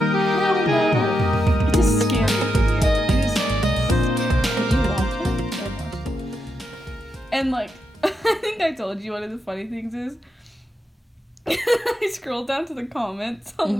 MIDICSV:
0, 0, Header, 1, 8, 480
1, 0, Start_track
1, 0, Key_signature, -3, "major"
1, 0, Tempo, 540541
1, 1542, Time_signature, 4, 2, 24, 8
1, 10904, End_track
2, 0, Start_track
2, 0, Title_t, "Analog synth pad"
2, 0, Program_c, 0, 89
2, 0, Note_on_c, 0, 70, 86
2, 0, Note_on_c, 0, 75, 80
2, 0, Note_on_c, 0, 79, 81
2, 0, Note_on_c, 0, 87, 93
2, 1524, Note_off_c, 0, 75, 0
2, 1525, Note_off_c, 0, 79, 0
2, 1549, Note_on_c, 0, 75, 80
2, 1551, Note_on_c, 0, 80, 80
2, 3426, Note_off_c, 0, 70, 0
2, 3429, Note_off_c, 0, 87, 0
2, 3446, Note_off_c, 0, 75, 0
2, 3447, Note_off_c, 0, 80, 0
2, 3462, Note_on_c, 0, 77, 77
2, 3462, Note_on_c, 0, 86, 100
2, 3464, Note_on_c, 0, 72, 85
2, 3464, Note_on_c, 0, 82, 80
2, 5363, Note_off_c, 0, 86, 0
2, 5364, Note_off_c, 0, 72, 0
2, 5364, Note_off_c, 0, 82, 0
2, 5384, Note_on_c, 0, 82, 94
2, 5385, Note_on_c, 0, 70, 87
2, 5386, Note_on_c, 0, 80, 78
2, 7267, Note_off_c, 0, 77, 0
2, 7284, Note_off_c, 0, 82, 0
2, 7285, Note_off_c, 0, 80, 0
2, 7297, Note_on_c, 0, 87, 97
2, 7299, Note_on_c, 0, 79, 77
2, 7300, Note_on_c, 0, 75, 80
2, 9188, Note_off_c, 0, 70, 0
2, 9201, Note_off_c, 0, 79, 0
2, 9201, Note_off_c, 0, 87, 0
2, 9202, Note_off_c, 0, 75, 0
2, 10904, End_track
3, 0, Start_track
3, 0, Title_t, "Alto saxophone"
3, 0, Program_c, 1, 65
3, 0, Note_on_c, 1, 70, 91
3, 111, Note_off_c, 1, 70, 0
3, 117, Note_on_c, 1, 67, 88
3, 556, Note_off_c, 1, 67, 0
3, 596, Note_on_c, 1, 68, 92
3, 813, Note_off_c, 1, 68, 0
3, 836, Note_on_c, 1, 67, 84
3, 1276, Note_off_c, 1, 67, 0
3, 1974, Note_on_c, 1, 72, 70
3, 2036, Note_on_c, 1, 70, 93
3, 2049, Note_off_c, 1, 72, 0
3, 2509, Note_off_c, 1, 70, 0
3, 2516, Note_on_c, 1, 75, 108
3, 2956, Note_off_c, 1, 75, 0
3, 2995, Note_on_c, 1, 74, 102
3, 3213, Note_off_c, 1, 74, 0
3, 3232, Note_on_c, 1, 75, 104
3, 3450, Note_off_c, 1, 75, 0
3, 3472, Note_on_c, 1, 72, 95
3, 3691, Note_off_c, 1, 72, 0
3, 3716, Note_on_c, 1, 72, 93
3, 3951, Note_on_c, 1, 70, 87
3, 3964, Note_off_c, 1, 72, 0
3, 4193, Note_on_c, 1, 72, 93
3, 4206, Note_off_c, 1, 70, 0
3, 4428, Note_off_c, 1, 72, 0
3, 4435, Note_on_c, 1, 72, 88
3, 5113, Note_off_c, 1, 72, 0
3, 5879, Note_on_c, 1, 70, 108
3, 6355, Note_on_c, 1, 72, 111
3, 6368, Note_off_c, 1, 70, 0
3, 6826, Note_off_c, 1, 72, 0
3, 6831, Note_on_c, 1, 70, 105
3, 7051, Note_off_c, 1, 70, 0
3, 7071, Note_on_c, 1, 63, 104
3, 8951, Note_off_c, 1, 63, 0
3, 10904, End_track
4, 0, Start_track
4, 0, Title_t, "FM electric piano"
4, 0, Program_c, 2, 5
4, 0, Control_c, 2, 64, 127
4, 0, Note_on_c, 2, 51, 64
4, 0, Note_on_c, 2, 55, 69
4, 0, Note_on_c, 2, 58, 61
4, 0, Note_on_c, 2, 63, 65
4, 0, Note_on_c, 2, 67, 62
4, 0, Note_on_c, 2, 70, 78
4, 306, Note_off_c, 2, 51, 0
4, 1500, Note_off_c, 2, 55, 0
4, 1504, Note_off_c, 2, 58, 0
4, 1505, Note_off_c, 2, 63, 0
4, 1509, Note_off_c, 2, 67, 0
4, 1511, Note_off_c, 2, 70, 0
4, 1533, Note_on_c, 2, 56, 79
4, 1539, Note_on_c, 2, 58, 69
4, 1542, Note_on_c, 2, 44, 73
4, 1545, Note_on_c, 2, 63, 76
4, 1547, Note_on_c, 2, 68, 76
4, 1554, Control_c, 2, 64, 0
4, 1556, Note_on_c, 2, 70, 89
4, 1724, Control_c, 2, 64, 127
4, 2227, Note_off_c, 2, 44, 0
4, 3422, Note_off_c, 2, 56, 0
4, 3425, Note_off_c, 2, 58, 0
4, 3428, Note_off_c, 2, 63, 0
4, 3429, Note_off_c, 2, 68, 0
4, 3434, Note_off_c, 2, 70, 0
4, 3451, Note_on_c, 2, 58, 68
4, 3460, Note_on_c, 2, 60, 64
4, 3462, Note_on_c, 2, 46, 66
4, 3463, Note_on_c, 2, 62, 61
4, 3469, Note_on_c, 2, 65, 64
4, 3472, Control_c, 2, 64, 0
4, 3473, Note_on_c, 2, 70, 72
4, 3637, Control_c, 2, 64, 127
4, 4147, Note_off_c, 2, 46, 0
4, 4633, Note_off_c, 2, 58, 0
4, 4637, Note_off_c, 2, 60, 0
4, 4639, Note_off_c, 2, 62, 0
4, 4642, Note_off_c, 2, 65, 0
4, 4644, Note_off_c, 2, 70, 0
4, 4656, Note_on_c, 2, 58, 54
4, 4659, Note_on_c, 2, 60, 47
4, 4661, Note_on_c, 2, 62, 48
4, 4664, Note_on_c, 2, 65, 49
4, 4666, Note_on_c, 2, 70, 60
4, 5363, Note_off_c, 2, 58, 0
4, 5373, Note_off_c, 2, 65, 0
4, 5373, Note_on_c, 2, 58, 82
4, 5378, Note_on_c, 2, 61, 74
4, 5381, Note_off_c, 2, 60, 0
4, 5382, Note_off_c, 2, 62, 0
4, 5383, Note_off_c, 2, 70, 0
4, 5383, Note_on_c, 2, 65, 75
4, 5385, Note_on_c, 2, 49, 80
4, 5390, Note_on_c, 2, 68, 77
4, 5393, Control_c, 2, 64, 0
4, 5393, Note_on_c, 2, 70, 91
4, 5563, Control_c, 2, 64, 127
4, 6068, Note_off_c, 2, 49, 0
4, 7263, Note_off_c, 2, 58, 0
4, 7265, Note_off_c, 2, 61, 0
4, 7267, Note_off_c, 2, 65, 0
4, 7271, Note_off_c, 2, 68, 0
4, 7272, Note_off_c, 2, 70, 0
4, 7292, Note_on_c, 2, 55, 66
4, 7297, Note_on_c, 2, 58, 59
4, 7301, Note_on_c, 2, 51, 68
4, 7301, Note_on_c, 2, 63, 63
4, 7307, Note_on_c, 2, 67, 62
4, 7312, Note_on_c, 2, 70, 77
4, 7316, Control_c, 2, 64, 0
4, 7453, Control_c, 2, 64, 127
4, 7986, Note_off_c, 2, 51, 0
4, 8497, Note_on_c, 2, 77, 70
4, 8723, Note_off_c, 2, 77, 0
4, 8744, Note_on_c, 2, 79, 77
4, 8967, Note_off_c, 2, 79, 0
4, 8981, Note_on_c, 2, 82, 81
4, 9182, Note_off_c, 2, 55, 0
4, 9184, Note_off_c, 2, 58, 0
4, 9186, Note_off_c, 2, 63, 0
4, 9189, Note_off_c, 2, 67, 0
4, 9192, Note_off_c, 2, 70, 0
4, 9205, Note_off_c, 2, 82, 0
4, 9234, Control_c, 2, 64, 0
4, 10904, End_track
5, 0, Start_track
5, 0, Title_t, "Clean electric guitar"
5, 0, Program_c, 3, 27
5, 1542, Note_on_c, 3, 56, 83
5, 1615, Note_off_c, 3, 56, 0
5, 1783, Note_on_c, 3, 58, 84
5, 1856, Note_off_c, 3, 58, 0
5, 2144, Note_on_c, 3, 60, 85
5, 2217, Note_off_c, 3, 60, 0
5, 2265, Note_on_c, 3, 58, 77
5, 2337, Note_off_c, 3, 58, 0
5, 2743, Note_on_c, 3, 55, 88
5, 2816, Note_off_c, 3, 55, 0
5, 3223, Note_on_c, 3, 56, 76
5, 3296, Note_off_c, 3, 56, 0
5, 3459, Note_on_c, 3, 58, 92
5, 3533, Note_off_c, 3, 58, 0
5, 3820, Note_on_c, 3, 60, 81
5, 3893, Note_off_c, 3, 60, 0
5, 4060, Note_on_c, 3, 60, 79
5, 4134, Note_off_c, 3, 60, 0
5, 4304, Note_on_c, 3, 58, 80
5, 4377, Note_off_c, 3, 58, 0
5, 4424, Note_on_c, 3, 55, 77
5, 4496, Note_off_c, 3, 55, 0
5, 4788, Note_on_c, 3, 53, 84
5, 4859, Note_off_c, 3, 53, 0
5, 5024, Note_on_c, 3, 55, 80
5, 5096, Note_off_c, 3, 55, 0
5, 5263, Note_on_c, 3, 53, 73
5, 5336, Note_off_c, 3, 53, 0
5, 5383, Note_on_c, 3, 61, 84
5, 5456, Note_off_c, 3, 61, 0
5, 5621, Note_on_c, 3, 58, 82
5, 5694, Note_off_c, 3, 58, 0
5, 5976, Note_on_c, 3, 60, 88
5, 6051, Note_off_c, 3, 60, 0
5, 6097, Note_on_c, 3, 58, 85
5, 6171, Note_off_c, 3, 58, 0
5, 6576, Note_on_c, 3, 55, 89
5, 6651, Note_off_c, 3, 55, 0
5, 7055, Note_on_c, 3, 56, 81
5, 7130, Note_off_c, 3, 56, 0
5, 7294, Note_on_c, 3, 63, 95
5, 7370, Note_off_c, 3, 63, 0
5, 7654, Note_on_c, 3, 60, 72
5, 7730, Note_off_c, 3, 60, 0
5, 7894, Note_on_c, 3, 60, 76
5, 7970, Note_off_c, 3, 60, 0
5, 8136, Note_on_c, 3, 58, 77
5, 8211, Note_off_c, 3, 58, 0
5, 8254, Note_on_c, 3, 55, 81
5, 8330, Note_off_c, 3, 55, 0
5, 8619, Note_on_c, 3, 53, 89
5, 8693, Note_off_c, 3, 53, 0
5, 8857, Note_on_c, 3, 55, 79
5, 8931, Note_off_c, 3, 55, 0
5, 9095, Note_on_c, 3, 53, 75
5, 9170, Note_off_c, 3, 53, 0
5, 10904, End_track
6, 0, Start_track
6, 0, Title_t, "Fingered electric bass"
6, 0, Program_c, 4, 33
6, 1546, Note_on_c, 4, 32, 106
6, 1634, Note_off_c, 4, 32, 0
6, 1910, Note_on_c, 4, 31, 90
6, 1997, Note_off_c, 4, 31, 0
6, 2265, Note_on_c, 4, 32, 89
6, 2534, Note_off_c, 4, 32, 0
6, 2747, Note_on_c, 4, 31, 89
6, 2925, Note_off_c, 4, 31, 0
6, 3107, Note_on_c, 4, 32, 85
6, 3196, Note_off_c, 4, 32, 0
6, 3226, Note_on_c, 4, 36, 88
6, 3315, Note_off_c, 4, 36, 0
6, 3344, Note_on_c, 4, 35, 89
6, 3434, Note_off_c, 4, 35, 0
6, 3464, Note_on_c, 4, 34, 104
6, 3553, Note_off_c, 4, 34, 0
6, 3826, Note_on_c, 4, 36, 85
6, 3915, Note_off_c, 4, 36, 0
6, 4180, Note_on_c, 4, 38, 91
6, 4361, Note_off_c, 4, 38, 0
6, 4665, Note_on_c, 4, 34, 93
6, 4844, Note_off_c, 4, 34, 0
6, 5022, Note_on_c, 4, 31, 84
6, 5112, Note_off_c, 4, 31, 0
6, 5144, Note_on_c, 4, 39, 96
6, 5233, Note_off_c, 4, 39, 0
6, 5264, Note_on_c, 4, 38, 92
6, 5354, Note_off_c, 4, 38, 0
6, 5383, Note_on_c, 4, 37, 106
6, 5473, Note_off_c, 4, 37, 0
6, 5745, Note_on_c, 4, 36, 86
6, 5834, Note_off_c, 4, 36, 0
6, 6102, Note_on_c, 4, 37, 96
6, 6372, Note_off_c, 4, 37, 0
6, 6581, Note_on_c, 4, 36, 88
6, 6761, Note_off_c, 4, 36, 0
6, 6942, Note_on_c, 4, 37, 87
6, 7032, Note_off_c, 4, 37, 0
6, 7066, Note_on_c, 4, 41, 89
6, 7155, Note_off_c, 4, 41, 0
6, 7189, Note_on_c, 4, 40, 88
6, 7277, Note_off_c, 4, 40, 0
6, 7299, Note_on_c, 4, 39, 98
6, 7390, Note_off_c, 4, 39, 0
6, 7661, Note_on_c, 4, 41, 87
6, 7751, Note_off_c, 4, 41, 0
6, 8023, Note_on_c, 4, 43, 94
6, 8203, Note_off_c, 4, 43, 0
6, 8380, Note_on_c, 4, 51, 100
6, 8471, Note_off_c, 4, 51, 0
6, 8505, Note_on_c, 4, 39, 94
6, 8594, Note_off_c, 4, 39, 0
6, 8625, Note_on_c, 4, 41, 83
6, 8804, Note_off_c, 4, 41, 0
6, 8864, Note_on_c, 4, 39, 89
6, 8954, Note_off_c, 4, 39, 0
6, 8987, Note_on_c, 4, 40, 88
6, 9165, Note_off_c, 4, 40, 0
6, 10904, End_track
7, 0, Start_track
7, 0, Title_t, "Muted clean electric guitar strokes"
7, 1665, Note_on_c, 9, 29, 51
7, 1754, Note_off_c, 9, 29, 0
7, 2025, Note_on_c, 9, 29, 45
7, 2114, Note_off_c, 9, 29, 0
7, 3700, Note_on_c, 9, 29, 47
7, 3788, Note_off_c, 9, 29, 0
7, 4183, Note_on_c, 9, 29, 47
7, 4272, Note_off_c, 9, 29, 0
7, 4665, Note_on_c, 9, 29, 46
7, 4754, Note_off_c, 9, 29, 0
7, 5150, Note_on_c, 9, 29, 48
7, 5238, Note_off_c, 9, 29, 0
7, 5502, Note_on_c, 9, 29, 53
7, 5591, Note_off_c, 9, 29, 0
7, 5858, Note_on_c, 9, 29, 47
7, 5947, Note_off_c, 9, 29, 0
7, 7535, Note_on_c, 9, 29, 47
7, 7624, Note_off_c, 9, 29, 0
7, 8015, Note_on_c, 9, 29, 47
7, 8104, Note_off_c, 9, 29, 0
7, 8495, Note_on_c, 9, 29, 47
7, 8584, Note_off_c, 9, 29, 0
7, 8979, Note_on_c, 9, 29, 46
7, 9068, Note_off_c, 9, 29, 0
7, 10904, End_track
8, 0, Start_track
8, 0, Title_t, "Drums"
8, 586, Note_on_c, 9, 48, 59
8, 675, Note_off_c, 9, 48, 0
8, 822, Note_on_c, 9, 47, 77
8, 911, Note_off_c, 9, 47, 0
8, 1062, Note_on_c, 9, 45, 83
8, 1151, Note_off_c, 9, 45, 0
8, 1185, Note_on_c, 9, 45, 77
8, 1273, Note_off_c, 9, 45, 0
8, 1303, Note_on_c, 9, 43, 103
8, 1392, Note_off_c, 9, 43, 0
8, 1424, Note_on_c, 9, 43, 93
8, 1513, Note_off_c, 9, 43, 0
8, 1543, Note_on_c, 9, 42, 97
8, 1546, Note_on_c, 9, 36, 113
8, 1632, Note_off_c, 9, 42, 0
8, 1634, Note_off_c, 9, 36, 0
8, 1667, Note_on_c, 9, 42, 48
8, 1756, Note_off_c, 9, 42, 0
8, 1784, Note_on_c, 9, 42, 83
8, 1784, Note_on_c, 9, 54, 56
8, 1873, Note_off_c, 9, 42, 0
8, 1873, Note_off_c, 9, 54, 0
8, 1906, Note_on_c, 9, 42, 53
8, 1994, Note_off_c, 9, 42, 0
8, 2023, Note_on_c, 9, 42, 93
8, 2024, Note_on_c, 9, 38, 121
8, 2024, Note_on_c, 9, 54, 72
8, 2026, Note_off_c, 9, 54, 0
8, 2026, Note_on_c, 9, 54, 88
8, 2112, Note_off_c, 9, 42, 0
8, 2113, Note_off_c, 9, 38, 0
8, 2115, Note_off_c, 9, 54, 0
8, 2143, Note_on_c, 9, 42, 51
8, 2232, Note_off_c, 9, 42, 0
8, 2263, Note_on_c, 9, 36, 98
8, 2263, Note_on_c, 9, 54, 31
8, 2264, Note_on_c, 9, 42, 74
8, 2352, Note_off_c, 9, 36, 0
8, 2352, Note_off_c, 9, 54, 0
8, 2353, Note_off_c, 9, 42, 0
8, 2383, Note_on_c, 9, 42, 51
8, 2472, Note_off_c, 9, 42, 0
8, 2501, Note_on_c, 9, 42, 94
8, 2503, Note_on_c, 9, 54, 54
8, 2504, Note_on_c, 9, 36, 95
8, 2590, Note_off_c, 9, 42, 0
8, 2591, Note_off_c, 9, 54, 0
8, 2592, Note_off_c, 9, 36, 0
8, 2620, Note_on_c, 9, 42, 48
8, 2709, Note_off_c, 9, 42, 0
8, 2743, Note_on_c, 9, 42, 77
8, 2744, Note_on_c, 9, 36, 102
8, 2746, Note_on_c, 9, 54, 54
8, 2832, Note_off_c, 9, 42, 0
8, 2833, Note_off_c, 9, 36, 0
8, 2835, Note_off_c, 9, 54, 0
8, 2864, Note_on_c, 9, 42, 62
8, 2952, Note_off_c, 9, 42, 0
8, 2979, Note_on_c, 9, 54, 72
8, 2980, Note_on_c, 9, 42, 89
8, 2983, Note_off_c, 9, 54, 0
8, 2983, Note_on_c, 9, 38, 124
8, 2983, Note_on_c, 9, 54, 84
8, 3069, Note_off_c, 9, 42, 0
8, 3071, Note_off_c, 9, 54, 0
8, 3072, Note_off_c, 9, 38, 0
8, 3104, Note_on_c, 9, 42, 54
8, 3193, Note_off_c, 9, 42, 0
8, 3222, Note_on_c, 9, 42, 86
8, 3223, Note_on_c, 9, 54, 47
8, 3311, Note_off_c, 9, 42, 0
8, 3312, Note_off_c, 9, 54, 0
8, 3342, Note_on_c, 9, 42, 59
8, 3431, Note_off_c, 9, 42, 0
8, 3462, Note_on_c, 9, 42, 96
8, 3463, Note_on_c, 9, 36, 113
8, 3550, Note_off_c, 9, 42, 0
8, 3551, Note_off_c, 9, 36, 0
8, 3582, Note_on_c, 9, 42, 51
8, 3671, Note_off_c, 9, 42, 0
8, 3703, Note_on_c, 9, 54, 57
8, 3704, Note_on_c, 9, 42, 82
8, 3792, Note_off_c, 9, 42, 0
8, 3792, Note_off_c, 9, 54, 0
8, 3822, Note_on_c, 9, 42, 55
8, 3825, Note_on_c, 9, 36, 88
8, 3911, Note_off_c, 9, 42, 0
8, 3914, Note_off_c, 9, 36, 0
8, 3940, Note_on_c, 9, 42, 89
8, 3942, Note_on_c, 9, 38, 120
8, 3942, Note_on_c, 9, 54, 75
8, 3944, Note_off_c, 9, 54, 0
8, 3944, Note_on_c, 9, 54, 84
8, 4029, Note_off_c, 9, 42, 0
8, 4031, Note_off_c, 9, 38, 0
8, 4033, Note_off_c, 9, 54, 0
8, 4061, Note_on_c, 9, 42, 49
8, 4149, Note_off_c, 9, 42, 0
8, 4180, Note_on_c, 9, 36, 100
8, 4182, Note_on_c, 9, 42, 75
8, 4269, Note_off_c, 9, 36, 0
8, 4271, Note_off_c, 9, 42, 0
8, 4301, Note_on_c, 9, 42, 53
8, 4389, Note_off_c, 9, 42, 0
8, 4420, Note_on_c, 9, 54, 52
8, 4421, Note_on_c, 9, 42, 100
8, 4422, Note_on_c, 9, 36, 89
8, 4509, Note_off_c, 9, 42, 0
8, 4509, Note_off_c, 9, 54, 0
8, 4511, Note_off_c, 9, 36, 0
8, 4538, Note_on_c, 9, 42, 47
8, 4627, Note_off_c, 9, 42, 0
8, 4662, Note_on_c, 9, 36, 102
8, 4662, Note_on_c, 9, 42, 75
8, 4663, Note_on_c, 9, 54, 54
8, 4751, Note_off_c, 9, 36, 0
8, 4751, Note_off_c, 9, 42, 0
8, 4752, Note_off_c, 9, 54, 0
8, 4781, Note_on_c, 9, 42, 61
8, 4870, Note_off_c, 9, 42, 0
8, 4898, Note_on_c, 9, 54, 71
8, 4900, Note_on_c, 9, 42, 82
8, 4903, Note_on_c, 9, 38, 119
8, 4905, Note_off_c, 9, 54, 0
8, 4905, Note_on_c, 9, 54, 78
8, 4988, Note_off_c, 9, 42, 0
8, 4991, Note_off_c, 9, 38, 0
8, 4993, Note_off_c, 9, 54, 0
8, 5023, Note_on_c, 9, 42, 59
8, 5112, Note_off_c, 9, 42, 0
8, 5142, Note_on_c, 9, 42, 86
8, 5142, Note_on_c, 9, 54, 45
8, 5230, Note_off_c, 9, 42, 0
8, 5230, Note_off_c, 9, 54, 0
8, 5261, Note_on_c, 9, 42, 56
8, 5350, Note_off_c, 9, 42, 0
8, 5380, Note_on_c, 9, 42, 94
8, 5382, Note_on_c, 9, 36, 108
8, 5384, Note_on_c, 9, 54, 39
8, 5469, Note_off_c, 9, 42, 0
8, 5470, Note_off_c, 9, 36, 0
8, 5473, Note_off_c, 9, 54, 0
8, 5500, Note_on_c, 9, 42, 50
8, 5589, Note_off_c, 9, 42, 0
8, 5618, Note_on_c, 9, 42, 79
8, 5622, Note_on_c, 9, 54, 54
8, 5707, Note_off_c, 9, 42, 0
8, 5710, Note_off_c, 9, 54, 0
8, 5743, Note_on_c, 9, 42, 52
8, 5832, Note_off_c, 9, 42, 0
8, 5859, Note_on_c, 9, 42, 88
8, 5860, Note_on_c, 9, 54, 75
8, 5861, Note_on_c, 9, 38, 119
8, 5865, Note_off_c, 9, 54, 0
8, 5865, Note_on_c, 9, 54, 91
8, 5948, Note_off_c, 9, 42, 0
8, 5949, Note_off_c, 9, 38, 0
8, 5954, Note_off_c, 9, 54, 0
8, 5980, Note_on_c, 9, 42, 53
8, 6069, Note_off_c, 9, 42, 0
8, 6100, Note_on_c, 9, 36, 97
8, 6100, Note_on_c, 9, 54, 31
8, 6103, Note_on_c, 9, 42, 73
8, 6189, Note_off_c, 9, 36, 0
8, 6189, Note_off_c, 9, 54, 0
8, 6191, Note_off_c, 9, 42, 0
8, 6223, Note_on_c, 9, 42, 52
8, 6311, Note_off_c, 9, 42, 0
8, 6341, Note_on_c, 9, 42, 99
8, 6342, Note_on_c, 9, 36, 93
8, 6342, Note_on_c, 9, 54, 51
8, 6430, Note_off_c, 9, 36, 0
8, 6430, Note_off_c, 9, 42, 0
8, 6430, Note_off_c, 9, 54, 0
8, 6461, Note_on_c, 9, 42, 46
8, 6549, Note_off_c, 9, 42, 0
8, 6577, Note_on_c, 9, 42, 78
8, 6580, Note_on_c, 9, 36, 109
8, 6581, Note_on_c, 9, 54, 53
8, 6665, Note_off_c, 9, 42, 0
8, 6669, Note_off_c, 9, 36, 0
8, 6669, Note_off_c, 9, 54, 0
8, 6701, Note_on_c, 9, 42, 63
8, 6790, Note_off_c, 9, 42, 0
8, 6814, Note_on_c, 9, 54, 69
8, 6816, Note_on_c, 9, 42, 81
8, 6819, Note_on_c, 9, 38, 118
8, 6822, Note_off_c, 9, 54, 0
8, 6822, Note_on_c, 9, 54, 83
8, 6904, Note_off_c, 9, 42, 0
8, 6907, Note_off_c, 9, 38, 0
8, 6911, Note_off_c, 9, 54, 0
8, 6941, Note_on_c, 9, 42, 54
8, 7030, Note_off_c, 9, 42, 0
8, 7059, Note_on_c, 9, 42, 88
8, 7060, Note_on_c, 9, 54, 47
8, 7148, Note_off_c, 9, 42, 0
8, 7149, Note_off_c, 9, 54, 0
8, 7175, Note_on_c, 9, 42, 58
8, 7264, Note_off_c, 9, 42, 0
8, 7296, Note_on_c, 9, 42, 90
8, 7297, Note_on_c, 9, 48, 63
8, 7299, Note_on_c, 9, 36, 115
8, 7301, Note_on_c, 9, 54, 37
8, 7385, Note_off_c, 9, 42, 0
8, 7385, Note_off_c, 9, 48, 0
8, 7387, Note_off_c, 9, 36, 0
8, 7390, Note_off_c, 9, 54, 0
8, 7417, Note_on_c, 9, 48, 53
8, 7418, Note_on_c, 9, 42, 53
8, 7506, Note_off_c, 9, 48, 0
8, 7507, Note_off_c, 9, 42, 0
8, 7538, Note_on_c, 9, 42, 82
8, 7541, Note_on_c, 9, 54, 58
8, 7627, Note_off_c, 9, 42, 0
8, 7630, Note_off_c, 9, 54, 0
8, 7654, Note_on_c, 9, 42, 52
8, 7654, Note_on_c, 9, 48, 63
8, 7743, Note_off_c, 9, 42, 0
8, 7743, Note_off_c, 9, 48, 0
8, 7776, Note_on_c, 9, 42, 88
8, 7776, Note_on_c, 9, 47, 76
8, 7781, Note_on_c, 9, 54, 88
8, 7865, Note_off_c, 9, 42, 0
8, 7865, Note_off_c, 9, 47, 0
8, 7870, Note_off_c, 9, 54, 0
8, 7898, Note_on_c, 9, 42, 51
8, 7987, Note_off_c, 9, 42, 0
8, 8020, Note_on_c, 9, 47, 86
8, 8021, Note_on_c, 9, 42, 73
8, 8108, Note_off_c, 9, 47, 0
8, 8109, Note_off_c, 9, 42, 0
8, 8142, Note_on_c, 9, 42, 50
8, 8142, Note_on_c, 9, 47, 74
8, 8230, Note_off_c, 9, 42, 0
8, 8231, Note_off_c, 9, 47, 0
8, 8260, Note_on_c, 9, 36, 92
8, 8260, Note_on_c, 9, 54, 52
8, 8261, Note_on_c, 9, 42, 101
8, 8349, Note_off_c, 9, 36, 0
8, 8349, Note_off_c, 9, 54, 0
8, 8350, Note_off_c, 9, 42, 0
8, 8380, Note_on_c, 9, 42, 47
8, 8382, Note_on_c, 9, 45, 81
8, 8469, Note_off_c, 9, 42, 0
8, 8471, Note_off_c, 9, 45, 0
8, 8499, Note_on_c, 9, 42, 78
8, 8501, Note_on_c, 9, 45, 97
8, 8505, Note_on_c, 9, 54, 53
8, 8588, Note_off_c, 9, 42, 0
8, 8589, Note_off_c, 9, 45, 0
8, 8594, Note_off_c, 9, 54, 0
8, 8619, Note_on_c, 9, 42, 60
8, 8708, Note_off_c, 9, 42, 0
8, 8739, Note_on_c, 9, 42, 90
8, 8740, Note_on_c, 9, 43, 105
8, 8744, Note_on_c, 9, 54, 86
8, 8828, Note_off_c, 9, 42, 0
8, 8829, Note_off_c, 9, 43, 0
8, 8833, Note_off_c, 9, 54, 0
8, 8862, Note_on_c, 9, 43, 86
8, 8863, Note_on_c, 9, 42, 57
8, 8951, Note_off_c, 9, 43, 0
8, 8952, Note_off_c, 9, 42, 0
8, 8981, Note_on_c, 9, 43, 116
8, 8981, Note_on_c, 9, 54, 44
8, 8982, Note_on_c, 9, 42, 88
8, 9070, Note_off_c, 9, 42, 0
8, 9070, Note_off_c, 9, 43, 0
8, 9070, Note_off_c, 9, 54, 0
8, 9101, Note_on_c, 9, 42, 57
8, 9102, Note_on_c, 9, 43, 97
8, 9190, Note_off_c, 9, 42, 0
8, 9191, Note_off_c, 9, 43, 0
8, 10904, End_track
0, 0, End_of_file